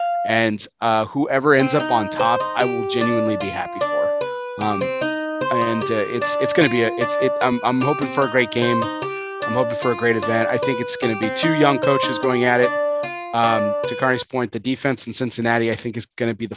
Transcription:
Already playing: F5
1.59 C4
1.80 D#4
2.19 C5
2.40 D#4
2.60 G4
3.01 D4
3.40 F4
3.81 D4
4.21 B4
4.61 G4
4.81 C4
5.01 D#4
5.41 C5
5.61 D#4
5.81 G4
6.21 D4
6.61 F4
7.01 D4
7.41 B4
7.81 G4
8.01 C4
8.22 D#4
8.62 C5
8.82 D#4
9.02 G4
9.42 D4
9.82 F4
10.22 D4
10.62 B4
11.02 G4
11.22 C4
11.43 D#4
11.83 C5
12.03 D#4
12.23 G4
12.63 D4
13.03 F4
13.43 D4
13.84 B4

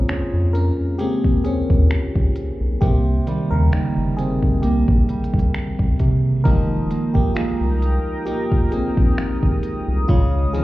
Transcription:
Already playing: C#3 G#3 A#3 C4 F4 G#4
0.09 F2 C#4 G#4 C5, finger snap, closed hi-hat
0.33 F2
0.53 C#4 A#4, closed hi-hat
0.98 C#3 G#3 A#3 C4 G4 G#4, closed hi-hat
1.24 kick
1.44 D#2 C4 C#4 G#4, closed hi-hat
1.70 D#2, kick
1.91 C#2, finger snap, closed hi-hat
2.15 C#2, kick
2.36 closed hi-hat
2.61 B1
2.81 C2 C3 A#3 G4, kick, closed hi-hat
3.27 D#3 G3 A#3 G4, closed hi-hat
3.50 D#2 C#3 A#4
3.73 G1 G3 A#3 D#4, finger snap, closed hi-hat
3.97 G1
4.17 C4 G#4, closed hi-hat
4.42 kick
4.62 C2 A#3 G4, closed hi-hat
4.88 A#1, kick
5.09 G3, closed hi-hat
5.24 closed hi-hat
5.34 C2, kick
5.39 closed hi-hat
5.54 C2, finger snap, closed hi-hat
5.79 C2, kick
5.99 C3, kick, closed hi-hat
6.44 F1 D#3 F3 G#3 A#3 D#4 G4 A#4 G5 A#5 D#6, kick, closed hi-hat
6.91 A#3, closed hi-hat
7.14 G#1 A#3 G4, kick
7.35 C2 G#3 A#3 D#4 F4 G#4, finger snap, closed hi-hat
7.61 C2
7.82 closed hi-hat
8.25 A#3 D#4 G4, closed hi-hat
8.52 kick
8.71 A#1 A#3 C4 G#4, closed hi-hat
8.97 A#1, kick
9.18 G#1, finger snap, closed hi-hat
9.43 G#1, kick
9.63 closed hi-hat
9.88 C2
10.08 C#2 C#3 G#3 F4 D#5 F5, kick, closed hi-hat
10.53 D#3 F3 C4 G#4, closed hi-hat

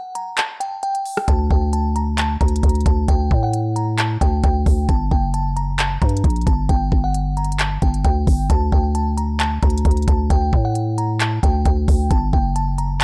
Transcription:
Already playing: F#5
0.15 A#5, closed hi-hat
0.38 A5, clap, closed hi-hat
0.60 G5, closed hi-hat
0.83 G5, closed hi-hat
0.95 closed hi-hat
1.06 open hi-hat
1.17 cross-stick
1.28 D2 A5, kick, closed hi-hat
1.51 D2 G5, kick
1.73 A5, closed hi-hat
1.96 A#5, closed hi-hat
2.18 A5, clap, closed hi-hat
2.41 D2 A#5, kick, closed hi-hat
2.48 closed hi-hat
2.56 closed hi-hat
2.63 D2, kick, closed hi-hat
2.69 closed hi-hat
2.75 closed hi-hat
2.81 closed hi-hat
2.86 D2 A5, kick, closed hi-hat
3.08 D2 G5, kick, closed hi-hat
3.31 A2, kick
3.43 F#5
3.53 closed hi-hat
3.76 A#5, closed hi-hat
3.98 A5, clap, closed hi-hat
4.21 D2 G5, kick, closed hi-hat
4.44 D2 G5, kick, closed hi-hat
4.66 D2, kick, open hi-hat
4.89 G1 A5, kick, closed hi-hat
5.11 F#1 G5, kick
5.34 A5, closed hi-hat
5.56 A#5, closed hi-hat
5.79 A5, clap, closed hi-hat
6.02 G2 A#5, kick, closed hi-hat
6.09 closed hi-hat
6.17 closed hi-hat
6.24 A#1, kick, closed hi-hat
6.30 closed hi-hat
6.36 closed hi-hat
6.41 closed hi-hat
6.47 G1 A5, kick, closed hi-hat
6.69 G1 G5, kick, closed hi-hat
6.92 G1, kick
7.04 F#5
7.14 closed hi-hat
7.37 A#5, closed hi-hat
7.44 closed hi-hat
7.52 closed hi-hat
7.59 A5, clap, closed hi-hat
7.82 G1 G5, kick, closed hi-hat
7.94 closed hi-hat
8.04 D2 G5, kick, closed hi-hat
8.27 G1, kick, open hi-hat
8.50 D2 A5, kick, closed hi-hat
8.72 D2 G5, kick
8.95 A5, closed hi-hat
9.17 A#5, closed hi-hat
9.40 A5, clap, closed hi-hat
9.63 D2 A#5, kick, closed hi-hat
9.70 closed hi-hat
9.78 closed hi-hat
9.85 D2, kick, closed hi-hat
9.91 closed hi-hat
9.97 closed hi-hat
10.02 closed hi-hat
10.08 D2 A5, kick, closed hi-hat
10.30 D2 G5, kick, closed hi-hat
10.53 A2, kick
10.65 F#5
10.75 closed hi-hat
10.98 A#5, closed hi-hat
11.20 A5, clap, closed hi-hat
11.43 D2 G5, kick, closed hi-hat
11.65 D2 G5, kick, closed hi-hat
11.88 D2, kick, open hi-hat
12.11 G1 A5, kick, closed hi-hat
12.33 F#1 G5, kick
12.56 A5, closed hi-hat
12.78 A#5, closed hi-hat

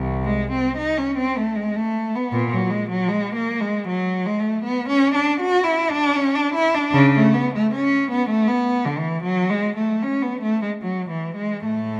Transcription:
Already playing: C2
0.24 G#3
0.51 C4
0.77 D#4
0.97 C#4
1.17 C4
1.37 A3
1.56 G#3
1.75 A3
2.15 B3
2.32 A#2
2.52 F#3
2.70 G#3
2.90 F#3
3.08 G#3
3.35 A#3
3.60 G#3
3.87 F#3
4.26 G#3
4.39 A3
4.63 B3
4.89 C#4
5.15 D4
5.40 F#4
5.64 E4
5.90 D4
6.16 C#4
6.35 D4
6.54 E4
6.74 D4
6.93 C#3
7.15 A3
7.33 B3
7.54 A3
7.74 C#4
8.11 B3
8.30 A3
8.47 B3
8.85 D3
8.98 E3
9.23 F#3
9.50 G#3
9.76 A3
10.02 C#4
10.22 B3
10.41 A3
10.62 G#3
10.82 F#3
11.09 E3
11.35 G#3
11.64 A2 A3

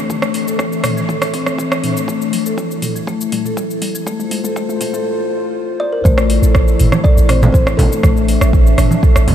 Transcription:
Already playing: A4
0.10 A3 D4 E5, kick, mid tom, cabasa
0.22 cross-stick, cabasa
0.34 open hi-hat, cabasa
0.48 A4, cabasa
0.59 E3, kick, cross-stick, cabasa
0.73 cabasa
0.84 cross-stick, mid tom, open hi-hat, cabasa
0.97 E3, cabasa
1.09 A4, kick, mid tom, cabasa
1.22 cross-stick, open hi-hat, cabasa
1.34 C4, kick, open hi-hat, cabasa
1.46 cross-stick, mid tom, cabasa
1.58 E3, kick, cabasa
1.72 cross-stick, cabasa
1.83 D4, mid tom, open hi-hat, cabasa
1.96 A3, cabasa
2.08 A3 E4, kick, mid tom, cabasa
2.22 cabasa
2.33 open hi-hat, mid tom, cabasa
2.46 A4, cabasa
2.57 E3, kick, mid tom, cabasa
2.71 cabasa
2.82 mid tom, open hi-hat, cabasa
2.96 E3, cabasa
3.07 A3, kick, mid tom, cabasa
3.21 cabasa
3.32 mid tom, open hi-hat, cabasa
3.45 A4, mid tom, cabasa
3.57 E3, kick, mid tom, cabasa
3.71 cabasa
3.82 open hi-hat, mid tom, cabasa
3.95 E3, cabasa
4.06 A2 A3 F4 C5, kick, mid tom, cabasa
4.19 mid tom, cabasa
4.31 open hi-hat, mid tom, cabasa
4.44 A4, mid tom, cabasa
4.56 A3, kick, mid tom, cabasa
4.69 mid tom, cabasa
4.81 mid tom, open hi-hat, cabasa
4.93 A4, mid tom, cabasa
5.80 D5
5.92 A#4
6.04 A1 A3 E4 A4 C5, kick, high conga, cabasa
6.18 cross-stick, cabasa
6.30 open hi-hat, cabasa
6.42 A1 A4, cabasa
6.55 E3, kick, cross-stick, cabasa
6.68 cabasa
6.79 G1, mid tom, open hi-hat, cabasa
6.92 E3, cross-stick, high conga, cabasa
7.04 A4 D5, kick, cabasa
7.17 A1, cabasa
7.29 C4 C5, cross-stick, mid tom, open hi-hat, cabasa
7.42 mid tom, high conga, low conga, cabasa
7.53 A1 E3 C5, kick, cabasa
7.67 cross-stick, cabasa
7.77 A1 D4 A4, open hi-hat, high conga, low conga, cabasa
7.92 A3, cabasa
8.03 A1 A3 D4 A4 E5, kick, cross-stick, high conga, cabasa
8.17 cabasa
8.28 open hi-hat, cabasa
8.41 A1 A4, cross-stick, cabasa
8.53 E3, kick, cabasa
8.67 cabasa
8.78 G1, cross-stick, mid tom, open hi-hat, cabasa
8.91 E3, high conga, cabasa
9.03 A4, kick, cabasa
9.16 A1, cross-stick, cabasa
9.27 C4, kick, open hi-hat, high conga, low conga, cabasa

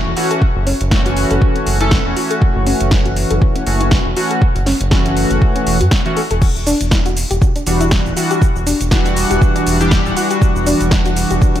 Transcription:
Already playing: E3 A3 C#4 F#4
0.06 E1
0.17 E3 A3 C#4 F#4, open hi-hat
0.31 A4, closed hi-hat
0.42 kick
0.56 F#1
0.66 C#4, open hi-hat
0.81 F#1, closed hi-hat
0.91 E3 A3 C#4 E4 F#4, kick, snare
1.06 F#4, closed hi-hat
1.17 open hi-hat
1.31 F#1 A4, closed hi-hat
1.42 kick
1.56 C#4, closed hi-hat
1.67 F#1, open hi-hat
1.81 E3 A3 C#4 E4 A4, closed hi-hat
1.91 kick, snare
2.05 E1 E3 A3 C#4 F#4
2.16 F#4, open hi-hat
2.30 A4, closed hi-hat
2.42 kick
2.56 F#1
2.66 C#4, open hi-hat
2.81 F#1, closed hi-hat
2.91 E4, kick, snare
3.05 F#4, closed hi-hat
3.16 open hi-hat
3.31 F#1 A4, closed hi-hat
3.42 kick
3.56 C#4, closed hi-hat
3.66 F#1 E3 A3 C#4 F#4, open hi-hat
3.81 E4, closed hi-hat
3.91 kick, snare
4.06 E1
4.16 E3 A3 C#4 F#4, open hi-hat
4.31 A4, closed hi-hat
4.42 kick
4.56 F#1, closed hi-hat
4.66 C#4, snare, open hi-hat
4.81 F#1, closed hi-hat
4.91 E3 A3 C#4 E4 F#4, kick, snare
5.06 F#4, closed hi-hat
5.17 open hi-hat
5.31 F#1 A4, closed hi-hat
5.42 kick
5.56 C#4, closed hi-hat
5.67 E1, open hi-hat
5.81 F#2 F#4, closed hi-hat
5.91 kick, snare
6.06 E3 A3 C#4 F#4, closed hi-hat
6.17 A4, open hi-hat
6.31 E1 A4, closed hi-hat
6.42 kick, crash, cabasa
6.56 E1, cabasa
6.67 D4, open hi-hat, cabasa
6.81 E1, closed hi-hat, cabasa
6.91 E4, kick, snare, cabasa
7.06 F#4, closed hi-hat, cabasa
7.17 open hi-hat, cabasa
7.31 E1 G4, closed hi-hat, cabasa
7.42 kick, cabasa
7.56 D4, closed hi-hat, cabasa
7.67 E1 E3 G3 D4 F#4, open hi-hat, cabasa
7.81 E4, closed hi-hat, cabasa
7.91 kick, snare, cabasa
8.06 D1, cabasa
8.16 E3 G3 D4 F#4, open hi-hat, cabasa
8.31 G4, closed hi-hat, cabasa
8.42 kick, cabasa
8.56 E1, cabasa
8.67 D4, open hi-hat, cabasa
8.81 E1, closed hi-hat, cabasa
8.91 E3 G3 D4 E4 F#4, kick, snare, cabasa
9.06 F#4, closed hi-hat, cabasa
9.17 open hi-hat, cabasa
9.31 E1 G4, closed hi-hat, cabasa
9.42 kick, cabasa
9.55 D4, closed hi-hat, cabasa
9.67 E1, open hi-hat, cabasa
9.80 E3 G3 D4 E4 G4, closed hi-hat, cabasa
9.91 kick, snare, cabasa
10.05 D1 E3 G3 D4 F#4, cabasa
10.17 F#4, open hi-hat, cabasa
10.31 G4, closed hi-hat, cabasa
10.42 kick, cabasa
10.56 E1, cabasa
10.66 D4, open hi-hat, cabasa
10.81 E1, closed hi-hat, cabasa
10.91 E4, kick, snare, cabasa
11.06 F#4, closed hi-hat, cabasa
11.16 open hi-hat, cabasa
11.31 E1 G4, closed hi-hat, cabasa
11.42 kick, cabasa
11.56 D4, closed hi-hat, cabasa

